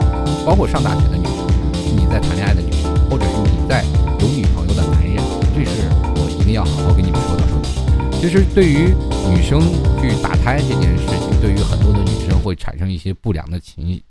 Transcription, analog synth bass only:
0.26 0.34 D2 loud
0.75 1.17 D2 medium
1.24 1.32 C2 medium
1.62 1.69 D2 loud
1.73 1.81 F2 loud
1.86 2.15 D2 medium
2.22 2.30 D2 loud
2.72 3.14 D2 medium
3.21 3.29 C2 medium
3.58 3.65 D2 medium
3.70 3.78 D2 loud
3.83 4.12 D2 medium
4.19 4.27 D2 loud
4.68 5.10 D2 medium
5.17 5.26 C2 medium
5.55 5.62 D2 medium
5.66 5.75 F2 loud
5.80 6.09 D2 medium
6.16 6.24 D2 loud
6.65 7.07 D2 medium
7.14 7.22 C2 medium
7.52 7.59 D2 loud
7.64 7.72 C2 loud
7.76 8.06 C2 medium
8.13 8.21 C2 loud
8.62 9.04 C2 medium
9.11 9.19 A#1 medium
9.48 9.56 C2 medium
9.60 9.68 E2 loud
9.73 10.02 C2 medium
10.09 10.17 C2 loud
10.58 11.00 C2 medium
11.08 11.16 A#1 medium
11.45 11.52 C2 medium
11.57 11.65 A1 loud
11.70 11.99 A1 medium
12.06 12.14 A1 loud

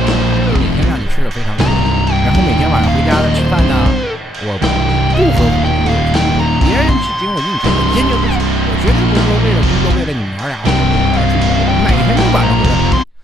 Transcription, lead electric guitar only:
0.00 0.55 C5 loud
1.61 2.12 A#5 medium
2.12 2.84 G5 medium
2.88 3.12 F5 medium
3.12 3.36 D#5 medium
3.39 4.11 C5 medium
4.63 5.11 G5 loud
5.15 5.63 F5 medium
5.65 5.89 G5 loud
5.89 6.13 F5 medium
6.15 6.39 G5 medium
6.40 6.88 A#5 medium
6.89 8.36 C6 loud
10.67 11.15 G5 loud
11.17 11.66 F5 medium
11.68 11.93 G5 loud
11.93 12.17 F5 loud
12.17 12.41 G5 loud
12.43 12.91 A#5 medium
12.93 13.04 C6 loud

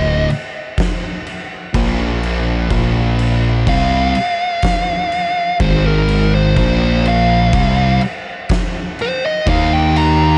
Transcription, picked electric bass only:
0.00 0.26 D1 medium
1.75 2.67 A#1 loud
2.71 3.63 A#1 loud
3.67 4.12 C2 loud
5.60 6.53 G#1 loud
6.57 7.49 A#1 loud
7.53 7.98 C2 medium
9.47 10.37 D#2 loud

